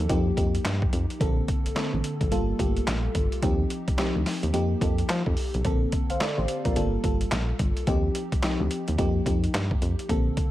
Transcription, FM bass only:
0, 0, Header, 1, 2, 480
1, 0, Start_track
1, 0, Tempo, 555556
1, 1040, Time_signature, 4, 2, 24, 8
1, 9074, End_track
2, 0, Start_track
2, 0, Title_t, "FM bass"
2, 0, Program_c, 0, 39
2, 85, Note_on_c, 0, 41, 103
2, 265, Note_off_c, 0, 41, 0
2, 323, Note_on_c, 0, 41, 78
2, 504, Note_off_c, 0, 41, 0
2, 563, Note_on_c, 0, 43, 100
2, 744, Note_off_c, 0, 43, 0
2, 803, Note_on_c, 0, 41, 87
2, 914, Note_off_c, 0, 41, 0
2, 1045, Note_on_c, 0, 34, 112
2, 1225, Note_off_c, 0, 34, 0
2, 1432, Note_on_c, 0, 33, 50
2, 1468, Note_off_c, 0, 33, 0
2, 1669, Note_on_c, 0, 33, 100
2, 1739, Note_off_c, 0, 33, 0
2, 1910, Note_on_c, 0, 34, 96
2, 1979, Note_off_c, 0, 34, 0
2, 2004, Note_on_c, 0, 31, 99
2, 2185, Note_off_c, 0, 31, 0
2, 2243, Note_on_c, 0, 31, 77
2, 2424, Note_off_c, 0, 31, 0
2, 2486, Note_on_c, 0, 34, 93
2, 2666, Note_off_c, 0, 34, 0
2, 2724, Note_on_c, 0, 31, 91
2, 2834, Note_off_c, 0, 31, 0
2, 2964, Note_on_c, 0, 39, 107
2, 3145, Note_off_c, 0, 39, 0
2, 3352, Note_on_c, 0, 38, 45
2, 3388, Note_off_c, 0, 38, 0
2, 3591, Note_on_c, 0, 38, 88
2, 3660, Note_off_c, 0, 38, 0
2, 3829, Note_on_c, 0, 39, 96
2, 3899, Note_off_c, 0, 39, 0
2, 3921, Note_on_c, 0, 41, 94
2, 4102, Note_off_c, 0, 41, 0
2, 4162, Note_on_c, 0, 41, 88
2, 4344, Note_off_c, 0, 41, 0
2, 4406, Note_on_c, 0, 53, 108
2, 4515, Note_off_c, 0, 53, 0
2, 4550, Note_on_c, 0, 41, 95
2, 4619, Note_off_c, 0, 41, 0
2, 4793, Note_on_c, 0, 35, 94
2, 4861, Note_off_c, 0, 35, 0
2, 4883, Note_on_c, 0, 34, 108
2, 5064, Note_off_c, 0, 34, 0
2, 5276, Note_on_c, 0, 33, 47
2, 5311, Note_off_c, 0, 33, 0
2, 5512, Note_on_c, 0, 33, 92
2, 5581, Note_off_c, 0, 33, 0
2, 5750, Note_on_c, 0, 34, 94
2, 5819, Note_off_c, 0, 34, 0
2, 5848, Note_on_c, 0, 31, 102
2, 6027, Note_off_c, 0, 31, 0
2, 6084, Note_on_c, 0, 31, 81
2, 6265, Note_off_c, 0, 31, 0
2, 6325, Note_on_c, 0, 34, 104
2, 6505, Note_off_c, 0, 34, 0
2, 6563, Note_on_c, 0, 31, 93
2, 6673, Note_off_c, 0, 31, 0
2, 6803, Note_on_c, 0, 39, 112
2, 6984, Note_off_c, 0, 39, 0
2, 7193, Note_on_c, 0, 38, 45
2, 7229, Note_off_c, 0, 38, 0
2, 7433, Note_on_c, 0, 38, 99
2, 7501, Note_off_c, 0, 38, 0
2, 7676, Note_on_c, 0, 39, 94
2, 7743, Note_off_c, 0, 39, 0
2, 7765, Note_on_c, 0, 41, 99
2, 7945, Note_off_c, 0, 41, 0
2, 8005, Note_on_c, 0, 41, 83
2, 8185, Note_off_c, 0, 41, 0
2, 8247, Note_on_c, 0, 43, 96
2, 8426, Note_off_c, 0, 43, 0
2, 8485, Note_on_c, 0, 41, 88
2, 8595, Note_off_c, 0, 41, 0
2, 8725, Note_on_c, 0, 34, 104
2, 8905, Note_off_c, 0, 34, 0
2, 9074, End_track
0, 0, End_of_file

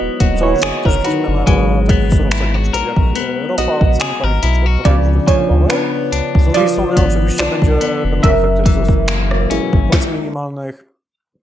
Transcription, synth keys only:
0, 0, Header, 1, 2, 480
1, 0, Start_track
1, 0, Key_signature, 5, "minor"
1, 0, Tempo, 845070
1, 837, Time_signature, 4, 2, 24, 8
1, 5871, End_track
2, 0, Start_track
2, 0, Title_t, "Synth keys"
2, 0, Program_c, 0, 88
2, 0, Control_c, 0, 64, 127
2, 0, Note_on_c, 0, 54, 55
2, 0, Note_on_c, 0, 59, 61
2, 0, Note_on_c, 0, 63, 65
2, 0, Note_on_c, 0, 64, 70
2, 0, Note_on_c, 0, 66, 71
2, 0, Note_on_c, 0, 70, 50
2, 0, Note_on_c, 0, 71, 85
2, 0, Note_on_c, 0, 72, 68
2, 0, Note_on_c, 0, 73, 85
2, 0, Note_on_c, 0, 75, 99
2, 109, Note_off_c, 0, 54, 0
2, 113, Note_off_c, 0, 59, 0
2, 116, Note_on_c, 0, 54, 48
2, 119, Note_on_c, 0, 58, 47
2, 120, Note_on_c, 0, 59, 53
2, 228, Note_off_c, 0, 66, 0
2, 243, Note_off_c, 0, 73, 0
2, 243, Note_on_c, 0, 73, 96
2, 254, Note_off_c, 0, 64, 0
2, 254, Note_on_c, 0, 64, 71
2, 256, Note_off_c, 0, 75, 0
2, 333, Note_off_c, 0, 54, 0
2, 335, Note_off_c, 0, 58, 0
2, 335, Note_off_c, 0, 59, 0
2, 572, Note_off_c, 0, 73, 0
2, 578, Note_off_c, 0, 64, 0
2, 596, Note_off_c, 0, 71, 0
2, 596, Note_on_c, 0, 71, 81
2, 606, Note_off_c, 0, 63, 0
2, 606, Note_on_c, 0, 63, 65
2, 815, Note_off_c, 0, 70, 0
2, 825, Note_off_c, 0, 63, 0
2, 834, Note_on_c, 0, 68, 75
2, 838, Note_on_c, 0, 54, 58
2, 840, Note_on_c, 0, 58, 50
2, 843, Note_on_c, 0, 59, 62
2, 844, Note_off_c, 0, 71, 0
2, 846, Note_off_c, 0, 59, 0
2, 846, Note_on_c, 0, 59, 60
2, 1533, Note_off_c, 0, 68, 0
2, 1534, Note_off_c, 0, 54, 0
2, 1536, Note_off_c, 0, 58, 0
2, 1539, Note_off_c, 0, 59, 0
2, 2034, Note_on_c, 0, 75, 89
2, 2044, Note_on_c, 0, 66, 72
2, 2738, Note_off_c, 0, 66, 0
2, 2754, Note_on_c, 0, 74, 94
2, 2757, Note_on_c, 0, 53, 58
2, 2762, Note_on_c, 0, 59, 52
2, 2764, Note_on_c, 0, 62, 63
2, 2764, Note_on_c, 0, 65, 74
2, 2765, Control_c, 0, 64, 0
2, 2766, Note_off_c, 0, 72, 0
2, 2777, Note_off_c, 0, 75, 0
2, 2853, Control_c, 0, 64, 127
2, 2984, Note_off_c, 0, 65, 0
2, 2995, Note_on_c, 0, 73, 80
2, 3003, Note_off_c, 0, 74, 0
2, 3006, Note_on_c, 0, 65, 65
2, 3084, Note_off_c, 0, 53, 0
2, 3086, Note_off_c, 0, 59, 0
2, 3087, Note_off_c, 0, 62, 0
2, 3225, Note_off_c, 0, 65, 0
2, 3234, Note_on_c, 0, 71, 84
2, 3243, Note_off_c, 0, 73, 0
2, 3246, Note_on_c, 0, 62, 66
2, 3699, Note_off_c, 0, 62, 0
2, 3716, Note_on_c, 0, 74, 96
2, 3729, Note_on_c, 0, 65, 77
2, 3730, Note_off_c, 0, 71, 0
2, 4660, Note_off_c, 0, 65, 0
2, 4674, Note_on_c, 0, 76, 106
2, 4685, Control_c, 0, 64, 0
2, 4686, Note_on_c, 0, 70, 81
2, 4705, Note_off_c, 0, 74, 0
2, 4776, Control_c, 0, 64, 127
2, 5397, Note_on_c, 0, 56, 58
2, 5401, Note_on_c, 0, 58, 53
2, 5404, Note_on_c, 0, 64, 64
2, 5612, Note_off_c, 0, 76, 0
2, 5619, Note_off_c, 0, 70, 0
2, 5723, Note_off_c, 0, 56, 0
2, 5725, Note_off_c, 0, 58, 0
2, 5727, Note_off_c, 0, 64, 0
2, 5871, End_track
0, 0, End_of_file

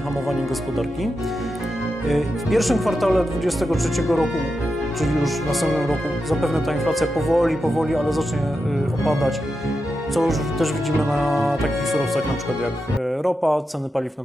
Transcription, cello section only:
0, 0, Header, 1, 2, 480
1, 0, Start_track
1, 0, Tempo, 429492
1, 1308, Time_signature, 3, 2, 24, 8
1, 7059, Tempo, 444444
1, 9939, Tempo, 434153
1, 14347, End_track
2, 0, Start_track
2, 0, Title_t, "Cello section"
2, 0, Program_c, 0, 48
2, 0, Note_on_c, 0, 61, 65
2, 329, Note_off_c, 0, 61, 0
2, 343, Note_on_c, 0, 63, 84
2, 815, Note_off_c, 0, 63, 0
2, 824, Note_on_c, 0, 61, 78
2, 1308, Note_off_c, 0, 61, 0
2, 1309, Note_on_c, 0, 58, 76
2, 2720, Note_off_c, 0, 58, 0
2, 2748, Note_on_c, 0, 54, 73
2, 3222, Note_on_c, 0, 63, 93
2, 3229, Note_off_c, 0, 54, 0
2, 3692, Note_off_c, 0, 63, 0
2, 3700, Note_on_c, 0, 61, 98
2, 4170, Note_off_c, 0, 61, 0
2, 4181, Note_on_c, 0, 60, 84
2, 4658, Note_off_c, 0, 60, 0
2, 4659, Note_on_c, 0, 58, 90
2, 5127, Note_off_c, 0, 58, 0
2, 5136, Note_on_c, 0, 65, 105
2, 7059, Note_off_c, 0, 65, 0
2, 7059, Note_on_c, 0, 61, 79
2, 8459, Note_off_c, 0, 61, 0
2, 8490, Note_on_c, 0, 58, 61
2, 9676, Note_off_c, 0, 58, 0
2, 9938, Note_on_c, 0, 49, 70
2, 10027, Note_off_c, 0, 49, 0
2, 10180, Note_on_c, 0, 49, 61
2, 10268, Note_off_c, 0, 49, 0
2, 10425, Note_on_c, 0, 49, 61
2, 10514, Note_off_c, 0, 49, 0
2, 10658, Note_on_c, 0, 49, 85
2, 10746, Note_off_c, 0, 49, 0
2, 10903, Note_on_c, 0, 49, 65
2, 10991, Note_off_c, 0, 49, 0
2, 11139, Note_on_c, 0, 49, 61
2, 11227, Note_off_c, 0, 49, 0
2, 11383, Note_on_c, 0, 45, 93
2, 11471, Note_off_c, 0, 45, 0
2, 11623, Note_on_c, 0, 45, 73
2, 11711, Note_off_c, 0, 45, 0
2, 11862, Note_on_c, 0, 45, 80
2, 11950, Note_off_c, 0, 45, 0
2, 12103, Note_on_c, 0, 45, 101
2, 12191, Note_off_c, 0, 45, 0
2, 12346, Note_on_c, 0, 45, 83
2, 12434, Note_off_c, 0, 45, 0
2, 12587, Note_on_c, 0, 45, 73
2, 12676, Note_off_c, 0, 45, 0
2, 12830, Note_on_c, 0, 46, 97
2, 12919, Note_off_c, 0, 46, 0
2, 13072, Note_on_c, 0, 46, 72
2, 13161, Note_off_c, 0, 46, 0
2, 13312, Note_on_c, 0, 46, 78
2, 13400, Note_off_c, 0, 46, 0
2, 13547, Note_on_c, 0, 46, 94
2, 13635, Note_off_c, 0, 46, 0
2, 13791, Note_on_c, 0, 46, 69
2, 13879, Note_off_c, 0, 46, 0
2, 14030, Note_on_c, 0, 46, 61
2, 14119, Note_off_c, 0, 46, 0
2, 14272, Note_on_c, 0, 44, 75
2, 14347, Note_off_c, 0, 44, 0
2, 14347, End_track
0, 0, End_of_file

